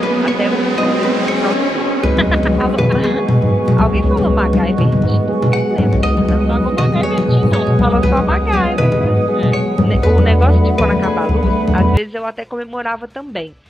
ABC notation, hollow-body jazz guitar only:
X:1
M:4/4
L:1/8
Q:"Swing 16ths" 1/4=120
K:C#m
V:1 name="Hollow-body jazz guitar"
B c2 d B c z2 | B3 B G3 z | z6 f2 | d3 d c2 c2 |
B2 G B3 c2 | B3 B G3 z |]